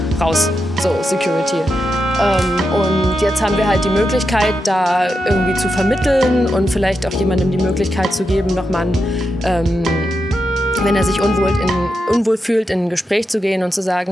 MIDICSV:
0, 0, Header, 1, 5, 480
1, 0, Start_track
1, 0, Key_signature, -4, "major"
1, 0, Tempo, 909091
1, 882, Time_signature, 4, 2, 24, 8
1, 6429, End_track
2, 0, Start_track
2, 0, Title_t, "Tenor saxophone"
2, 0, Program_c, 0, 66
2, 175, Note_on_c, 0, 63, 84
2, 260, Note_off_c, 0, 63, 0
2, 418, Note_on_c, 0, 61, 81
2, 869, Note_off_c, 0, 61, 0
2, 899, Note_on_c, 0, 60, 88
2, 1380, Note_on_c, 0, 63, 91
2, 1388, Note_off_c, 0, 60, 0
2, 1851, Note_off_c, 0, 63, 0
2, 1861, Note_on_c, 0, 63, 91
2, 2310, Note_off_c, 0, 63, 0
2, 2338, Note_on_c, 0, 63, 87
2, 2423, Note_off_c, 0, 63, 0
2, 2581, Note_on_c, 0, 66, 86
2, 3510, Note_off_c, 0, 66, 0
2, 5209, Note_on_c, 0, 67, 86
2, 5455, Note_on_c, 0, 70, 89
2, 5463, Note_off_c, 0, 67, 0
2, 5695, Note_on_c, 0, 68, 91
2, 5703, Note_off_c, 0, 70, 0
2, 6168, Note_off_c, 0, 68, 0
2, 6173, Note_on_c, 0, 65, 80
2, 6429, Note_off_c, 0, 65, 0
2, 6429, End_track
3, 0, Start_track
3, 0, Title_t, "FM electric piano"
3, 0, Program_c, 1, 5
3, 0, Note_on_c, 1, 51, 83
3, 0, Note_on_c, 1, 56, 76
3, 0, Note_on_c, 1, 58, 70
3, 0, Note_on_c, 1, 61, 70
3, 0, Note_on_c, 1, 65, 83
3, 16, Control_c, 1, 64, 127
3, 140, Note_off_c, 1, 51, 0
3, 142, Note_off_c, 1, 56, 0
3, 143, Note_off_c, 1, 58, 0
3, 146, Note_off_c, 1, 61, 0
3, 148, Note_off_c, 1, 65, 0
3, 167, Note_on_c, 1, 51, 69
3, 170, Note_on_c, 1, 56, 61
3, 174, Note_on_c, 1, 58, 64
3, 179, Note_on_c, 1, 61, 57
3, 182, Note_on_c, 1, 68, 76
3, 814, Note_off_c, 1, 51, 0
3, 816, Note_off_c, 1, 56, 0
3, 818, Note_off_c, 1, 58, 0
3, 820, Note_off_c, 1, 61, 0
3, 822, Note_off_c, 1, 68, 0
3, 884, Note_on_c, 1, 51, 59
3, 887, Note_on_c, 1, 56, 60
3, 888, Control_c, 1, 64, 0
3, 891, Note_on_c, 1, 58, 55
3, 896, Note_on_c, 1, 60, 55
3, 898, Note_on_c, 1, 65, 72
3, 994, Control_c, 1, 64, 127
3, 1363, Note_off_c, 1, 51, 0
3, 1364, Note_on_c, 1, 61, 71
3, 1365, Note_off_c, 1, 56, 0
3, 1365, Note_off_c, 1, 58, 0
3, 1367, Note_on_c, 1, 55, 68
3, 1369, Note_off_c, 1, 60, 0
3, 1369, Control_c, 1, 64, 0
3, 1370, Note_off_c, 1, 65, 0
3, 1371, Note_on_c, 1, 58, 66
3, 1375, Note_on_c, 1, 60, 66
3, 1379, Note_on_c, 1, 65, 74
3, 1449, Control_c, 1, 64, 127
3, 1796, Note_off_c, 1, 61, 0
3, 1798, Note_off_c, 1, 55, 0
3, 1800, Note_off_c, 1, 58, 0
3, 1802, Note_off_c, 1, 60, 0
3, 1804, Note_off_c, 1, 65, 0
3, 1843, Note_on_c, 1, 51, 64
3, 1846, Note_on_c, 1, 56, 64
3, 1848, Control_c, 1, 64, 0
3, 1851, Note_on_c, 1, 58, 63
3, 1855, Note_on_c, 1, 60, 64
3, 1859, Note_on_c, 1, 67, 77
3, 1946, Control_c, 1, 64, 127
3, 2059, Note_off_c, 1, 51, 0
3, 2061, Note_off_c, 1, 56, 0
3, 2063, Note_off_c, 1, 58, 0
3, 2065, Note_off_c, 1, 60, 0
3, 2067, Note_off_c, 1, 67, 0
3, 2083, Note_on_c, 1, 51, 65
3, 2086, Note_on_c, 1, 56, 64
3, 2089, Note_on_c, 1, 58, 60
3, 2093, Note_on_c, 1, 60, 60
3, 2099, Note_on_c, 1, 55, 70
3, 2733, Note_off_c, 1, 51, 0
3, 2734, Note_off_c, 1, 56, 0
3, 2735, Note_off_c, 1, 58, 0
3, 2737, Note_off_c, 1, 60, 0
3, 2740, Note_off_c, 1, 55, 0
3, 2803, Note_on_c, 1, 51, 61
3, 2806, Note_on_c, 1, 54, 57
3, 2809, Control_c, 1, 64, 0
3, 2809, Note_on_c, 1, 58, 62
3, 2813, Note_on_c, 1, 60, 61
3, 2817, Note_on_c, 1, 77, 66
3, 2908, Control_c, 1, 64, 127
3, 3281, Note_on_c, 1, 52, 79
3, 3282, Note_off_c, 1, 51, 0
3, 3283, Note_on_c, 1, 57, 77
3, 3284, Note_off_c, 1, 54, 0
3, 3285, Note_off_c, 1, 58, 0
3, 3288, Note_off_c, 1, 60, 0
3, 3288, Control_c, 1, 64, 0
3, 3288, Note_on_c, 1, 59, 69
3, 3289, Note_off_c, 1, 77, 0
3, 3291, Note_on_c, 1, 62, 78
3, 3295, Note_on_c, 1, 65, 70
3, 3327, Note_off_c, 1, 65, 0
3, 3329, Note_on_c, 1, 66, 92
3, 3392, Control_c, 1, 64, 127
3, 3715, Note_off_c, 1, 52, 0
3, 3716, Note_off_c, 1, 57, 0
3, 3718, Note_off_c, 1, 59, 0
3, 3720, Note_off_c, 1, 62, 0
3, 3739, Note_off_c, 1, 66, 0
3, 3761, Note_on_c, 1, 53, 85
3, 3764, Note_on_c, 1, 58, 72
3, 3768, Note_on_c, 1, 61, 69
3, 3769, Control_c, 1, 64, 0
3, 3771, Note_on_c, 1, 63, 73
3, 3776, Note_on_c, 1, 68, 88
3, 3852, Control_c, 1, 64, 127
3, 3978, Note_off_c, 1, 53, 0
3, 3979, Note_off_c, 1, 58, 0
3, 3982, Note_off_c, 1, 61, 0
3, 3983, Note_off_c, 1, 63, 0
3, 3986, Note_off_c, 1, 68, 0
3, 4000, Note_on_c, 1, 53, 74
3, 4004, Note_on_c, 1, 58, 70
3, 4009, Note_on_c, 1, 61, 67
3, 4011, Note_on_c, 1, 63, 72
3, 4016, Note_on_c, 1, 68, 87
3, 4245, Note_off_c, 1, 61, 0
3, 4246, Note_off_c, 1, 63, 0
3, 4247, Note_off_c, 1, 68, 0
3, 4251, Note_on_c, 1, 77, 55
3, 4254, Note_on_c, 1, 68, 46
3, 4374, Note_off_c, 1, 77, 0
3, 4376, Note_off_c, 1, 68, 0
3, 4384, Note_on_c, 1, 75, 56
3, 4386, Note_on_c, 1, 67, 51
3, 4481, Note_off_c, 1, 75, 0
3, 4482, Note_off_c, 1, 67, 0
3, 4491, Note_on_c, 1, 73, 61
3, 4493, Note_on_c, 1, 65, 51
3, 4614, Note_off_c, 1, 73, 0
3, 4616, Note_off_c, 1, 65, 0
3, 4623, Note_on_c, 1, 70, 51
3, 4626, Note_on_c, 1, 61, 47
3, 4651, Note_off_c, 1, 53, 0
3, 4653, Note_off_c, 1, 58, 0
3, 4720, Note_on_c, 1, 53, 76
3, 4725, Note_on_c, 1, 58, 69
3, 4728, Control_c, 1, 64, 0
3, 4728, Note_on_c, 1, 60, 71
3, 4732, Note_on_c, 1, 63, 68
3, 4735, Note_on_c, 1, 67, 67
3, 4767, Note_off_c, 1, 67, 0
3, 4768, Note_on_c, 1, 68, 77
3, 4820, Control_c, 1, 64, 127
3, 4848, Note_off_c, 1, 70, 0
3, 4849, Note_off_c, 1, 61, 0
3, 5195, Note_off_c, 1, 53, 0
3, 5199, Note_off_c, 1, 58, 0
3, 5202, Note_on_c, 1, 53, 68
3, 5203, Note_off_c, 1, 60, 0
3, 5205, Note_on_c, 1, 58, 62
3, 5207, Note_off_c, 1, 63, 0
3, 5208, Control_c, 1, 64, 0
3, 5209, Note_on_c, 1, 60, 62
3, 5212, Note_on_c, 1, 61, 61
3, 5218, Note_on_c, 1, 67, 76
3, 5225, Note_off_c, 1, 68, 0
3, 5292, Control_c, 1, 64, 127
3, 5635, Note_off_c, 1, 53, 0
3, 5637, Note_off_c, 1, 58, 0
3, 5639, Note_off_c, 1, 60, 0
3, 5640, Note_off_c, 1, 61, 0
3, 5643, Note_off_c, 1, 67, 0
3, 5682, Note_on_c, 1, 56, 68
3, 5685, Note_on_c, 1, 58, 63
3, 5689, Control_c, 1, 64, 0
3, 5689, Note_on_c, 1, 60, 66
3, 5694, Note_on_c, 1, 63, 65
3, 5697, Note_on_c, 1, 79, 77
3, 5782, Control_c, 1, 64, 127
3, 5899, Note_off_c, 1, 56, 0
3, 5900, Note_off_c, 1, 58, 0
3, 5902, Note_off_c, 1, 60, 0
3, 5904, Note_off_c, 1, 63, 0
3, 5906, Note_off_c, 1, 79, 0
3, 5925, Note_on_c, 1, 56, 63
3, 5929, Note_on_c, 1, 58, 59
3, 5932, Note_on_c, 1, 60, 61
3, 5936, Note_on_c, 1, 63, 54
3, 5939, Note_on_c, 1, 79, 71
3, 6429, Note_off_c, 1, 56, 0
3, 6429, Note_off_c, 1, 58, 0
3, 6429, Note_off_c, 1, 60, 0
3, 6429, Note_off_c, 1, 63, 0
3, 6429, Note_off_c, 1, 79, 0
3, 6429, End_track
4, 0, Start_track
4, 0, Title_t, "Fingered electric bass"
4, 0, Program_c, 2, 33
4, 0, Note_on_c, 2, 37, 92
4, 134, Note_off_c, 2, 37, 0
4, 167, Note_on_c, 2, 41, 82
4, 492, Note_off_c, 2, 41, 0
4, 887, Note_on_c, 2, 34, 93
4, 1304, Note_off_c, 2, 34, 0
4, 1368, Note_on_c, 2, 39, 75
4, 1575, Note_off_c, 2, 39, 0
4, 1607, Note_on_c, 2, 36, 75
4, 1814, Note_off_c, 2, 36, 0
4, 1848, Note_on_c, 2, 32, 86
4, 2055, Note_off_c, 2, 32, 0
4, 2086, Note_on_c, 2, 36, 81
4, 2411, Note_off_c, 2, 36, 0
4, 2805, Note_on_c, 2, 32, 97
4, 3223, Note_off_c, 2, 32, 0
4, 3287, Note_on_c, 2, 38, 77
4, 3494, Note_off_c, 2, 38, 0
4, 3525, Note_on_c, 2, 35, 77
4, 3733, Note_off_c, 2, 35, 0
4, 3766, Note_on_c, 2, 37, 84
4, 3882, Note_off_c, 2, 37, 0
4, 3902, Note_on_c, 2, 49, 75
4, 3992, Note_off_c, 2, 49, 0
4, 4007, Note_on_c, 2, 37, 81
4, 4122, Note_off_c, 2, 37, 0
4, 4139, Note_on_c, 2, 39, 76
4, 4230, Note_off_c, 2, 39, 0
4, 4380, Note_on_c, 2, 36, 68
4, 4471, Note_off_c, 2, 36, 0
4, 4487, Note_on_c, 2, 32, 77
4, 4602, Note_off_c, 2, 32, 0
4, 4623, Note_on_c, 2, 33, 65
4, 4712, Note_off_c, 2, 33, 0
4, 4724, Note_on_c, 2, 34, 91
4, 5143, Note_off_c, 2, 34, 0
4, 5212, Note_on_c, 2, 39, 72
4, 5417, Note_off_c, 2, 39, 0
4, 5446, Note_on_c, 2, 36, 71
4, 5654, Note_off_c, 2, 36, 0
4, 5692, Note_on_c, 2, 32, 90
4, 5897, Note_off_c, 2, 32, 0
4, 5931, Note_on_c, 2, 36, 73
4, 6254, Note_off_c, 2, 36, 0
4, 6429, End_track
5, 0, Start_track
5, 0, Title_t, "Drums"
5, 60, Note_on_c, 9, 36, 81
5, 60, Note_on_c, 9, 42, 39
5, 113, Note_off_c, 9, 36, 0
5, 113, Note_off_c, 9, 42, 0
5, 173, Note_on_c, 9, 42, 65
5, 226, Note_off_c, 9, 42, 0
5, 303, Note_on_c, 9, 42, 33
5, 356, Note_off_c, 9, 42, 0
5, 405, Note_on_c, 9, 42, 61
5, 413, Note_on_c, 9, 37, 93
5, 458, Note_off_c, 9, 42, 0
5, 466, Note_off_c, 9, 37, 0
5, 547, Note_on_c, 9, 42, 39
5, 600, Note_off_c, 9, 42, 0
5, 647, Note_on_c, 9, 42, 63
5, 700, Note_off_c, 9, 42, 0
5, 772, Note_on_c, 9, 42, 42
5, 825, Note_off_c, 9, 42, 0
5, 883, Note_on_c, 9, 36, 96
5, 885, Note_on_c, 9, 42, 68
5, 935, Note_off_c, 9, 36, 0
5, 938, Note_off_c, 9, 42, 0
5, 1014, Note_on_c, 9, 42, 46
5, 1024, Note_on_c, 9, 37, 31
5, 1067, Note_off_c, 9, 42, 0
5, 1077, Note_off_c, 9, 37, 0
5, 1133, Note_on_c, 9, 42, 62
5, 1186, Note_off_c, 9, 42, 0
5, 1259, Note_on_c, 9, 36, 92
5, 1263, Note_on_c, 9, 42, 41
5, 1312, Note_off_c, 9, 36, 0
5, 1316, Note_off_c, 9, 42, 0
5, 1360, Note_on_c, 9, 42, 80
5, 1369, Note_on_c, 9, 37, 105
5, 1413, Note_off_c, 9, 42, 0
5, 1422, Note_off_c, 9, 37, 0
5, 1498, Note_on_c, 9, 42, 38
5, 1551, Note_off_c, 9, 42, 0
5, 1604, Note_on_c, 9, 36, 71
5, 1604, Note_on_c, 9, 42, 56
5, 1656, Note_off_c, 9, 36, 0
5, 1657, Note_off_c, 9, 42, 0
5, 1738, Note_on_c, 9, 42, 41
5, 1791, Note_off_c, 9, 42, 0
5, 1836, Note_on_c, 9, 42, 74
5, 1889, Note_off_c, 9, 42, 0
5, 1980, Note_on_c, 9, 36, 79
5, 1981, Note_on_c, 9, 42, 40
5, 2033, Note_off_c, 9, 36, 0
5, 2034, Note_off_c, 9, 42, 0
5, 2092, Note_on_c, 9, 42, 61
5, 2145, Note_off_c, 9, 42, 0
5, 2222, Note_on_c, 9, 42, 33
5, 2275, Note_off_c, 9, 42, 0
5, 2326, Note_on_c, 9, 42, 64
5, 2333, Note_on_c, 9, 37, 94
5, 2378, Note_off_c, 9, 42, 0
5, 2386, Note_off_c, 9, 37, 0
5, 2468, Note_on_c, 9, 42, 35
5, 2521, Note_off_c, 9, 42, 0
5, 2566, Note_on_c, 9, 42, 62
5, 2619, Note_off_c, 9, 42, 0
5, 2690, Note_on_c, 9, 42, 44
5, 2742, Note_off_c, 9, 42, 0
5, 2801, Note_on_c, 9, 36, 91
5, 2803, Note_on_c, 9, 42, 65
5, 2854, Note_off_c, 9, 36, 0
5, 2856, Note_off_c, 9, 42, 0
5, 2932, Note_on_c, 9, 42, 50
5, 2942, Note_on_c, 9, 37, 33
5, 2985, Note_off_c, 9, 42, 0
5, 2995, Note_off_c, 9, 37, 0
5, 3051, Note_on_c, 9, 42, 60
5, 3103, Note_off_c, 9, 42, 0
5, 3178, Note_on_c, 9, 36, 79
5, 3182, Note_on_c, 9, 42, 43
5, 3231, Note_off_c, 9, 36, 0
5, 3235, Note_off_c, 9, 42, 0
5, 3279, Note_on_c, 9, 42, 74
5, 3287, Note_on_c, 9, 37, 102
5, 3332, Note_off_c, 9, 42, 0
5, 3340, Note_off_c, 9, 37, 0
5, 3418, Note_on_c, 9, 42, 36
5, 3428, Note_on_c, 9, 37, 30
5, 3471, Note_off_c, 9, 42, 0
5, 3481, Note_off_c, 9, 37, 0
5, 3523, Note_on_c, 9, 36, 71
5, 3524, Note_on_c, 9, 42, 56
5, 3575, Note_off_c, 9, 36, 0
5, 3576, Note_off_c, 9, 42, 0
5, 3655, Note_on_c, 9, 42, 42
5, 3708, Note_off_c, 9, 42, 0
5, 3755, Note_on_c, 9, 42, 71
5, 3808, Note_off_c, 9, 42, 0
5, 3898, Note_on_c, 9, 36, 81
5, 3898, Note_on_c, 9, 42, 38
5, 3951, Note_off_c, 9, 36, 0
5, 3951, Note_off_c, 9, 42, 0
5, 4010, Note_on_c, 9, 42, 61
5, 4063, Note_off_c, 9, 42, 0
5, 4139, Note_on_c, 9, 42, 37
5, 4192, Note_off_c, 9, 42, 0
5, 4241, Note_on_c, 9, 42, 58
5, 4248, Note_on_c, 9, 37, 104
5, 4293, Note_off_c, 9, 42, 0
5, 4301, Note_off_c, 9, 37, 0
5, 4376, Note_on_c, 9, 36, 76
5, 4383, Note_on_c, 9, 42, 37
5, 4429, Note_off_c, 9, 36, 0
5, 4436, Note_off_c, 9, 42, 0
5, 4484, Note_on_c, 9, 42, 57
5, 4537, Note_off_c, 9, 42, 0
5, 4609, Note_on_c, 9, 42, 39
5, 4662, Note_off_c, 9, 42, 0
5, 4721, Note_on_c, 9, 36, 99
5, 4723, Note_on_c, 9, 42, 62
5, 4774, Note_off_c, 9, 36, 0
5, 4775, Note_off_c, 9, 42, 0
5, 4852, Note_on_c, 9, 42, 47
5, 4862, Note_on_c, 9, 37, 32
5, 4905, Note_off_c, 9, 42, 0
5, 4915, Note_off_c, 9, 37, 0
5, 4970, Note_on_c, 9, 42, 55
5, 5023, Note_off_c, 9, 42, 0
5, 5099, Note_on_c, 9, 36, 82
5, 5101, Note_on_c, 9, 42, 44
5, 5151, Note_off_c, 9, 36, 0
5, 5154, Note_off_c, 9, 42, 0
5, 5200, Note_on_c, 9, 42, 82
5, 5209, Note_on_c, 9, 37, 99
5, 5253, Note_off_c, 9, 42, 0
5, 5261, Note_off_c, 9, 37, 0
5, 5338, Note_on_c, 9, 42, 39
5, 5391, Note_off_c, 9, 42, 0
5, 5444, Note_on_c, 9, 36, 73
5, 5444, Note_on_c, 9, 42, 58
5, 5496, Note_off_c, 9, 36, 0
5, 5497, Note_off_c, 9, 42, 0
5, 5577, Note_on_c, 9, 42, 45
5, 5630, Note_off_c, 9, 42, 0
5, 5677, Note_on_c, 9, 42, 70
5, 5730, Note_off_c, 9, 42, 0
5, 5820, Note_on_c, 9, 36, 77
5, 5820, Note_on_c, 9, 42, 39
5, 5872, Note_off_c, 9, 42, 0
5, 5873, Note_off_c, 9, 36, 0
5, 5931, Note_on_c, 9, 42, 60
5, 5984, Note_off_c, 9, 42, 0
5, 6063, Note_on_c, 9, 42, 34
5, 6115, Note_off_c, 9, 42, 0
5, 6165, Note_on_c, 9, 42, 63
5, 6172, Note_on_c, 9, 37, 103
5, 6217, Note_off_c, 9, 42, 0
5, 6225, Note_off_c, 9, 37, 0
5, 6308, Note_on_c, 9, 42, 36
5, 6360, Note_off_c, 9, 42, 0
5, 6405, Note_on_c, 9, 42, 65
5, 6429, Note_off_c, 9, 42, 0
5, 6429, End_track
0, 0, End_of_file